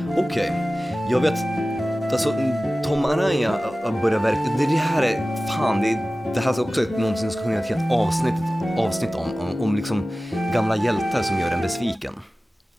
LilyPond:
<<
  \new Staff \with { instrumentName = "Flute" } { \time 4/4 \key d \minor \tempo 4 = 140 f''8 f''4. a''8 g''4. | e''8 e''2. r8 | f''8 f''8 g''8 a''4 a''4 g''8~ | g''2.~ g''8 r8 |
\key a \minor e''4 e''4 g''8 a''4 a''8 | fis''8 e''4 r2 r8 | g''4 a''8 g''4. f''8 e''8 | }
  \new Staff \with { instrumentName = "Nylon-string guitar" } { \time 4/4 \key d \minor << { <eis bis e'>4 <f c'>4 r8 <f c' e'>4 <g c' e'>8~ | <g c' e'>4 <g c' e'>8 r8 <c' fis' a'>8 <c' fis' a'>4 <c' f' bes'>8~ | <c' f' bes'>4 <c' f' bes'>4 r8 <c' f' bes'>4 <g cis' f'>8~ | <g cis' f'>4 <g cis' eis'>4. <g cis' eis'>4 <bis g' b'>8~ |
\key a \minor <bis g' b'>4 r8 <c' g' b'>4. <c' g' b'>4 | <bis e' ais'>4. <bis e' ais'>4. <bis e' ais'>8 r8 | <a e' g'>4 r8 <a e' g'>4. <a e' g'>8 r8 | } \\ { d2 a,2 | a,2 d2 | g2 d2 | a,2 a,2 |
a2 e2 | fis2 cis2 | f2 c2 | } >> }
>>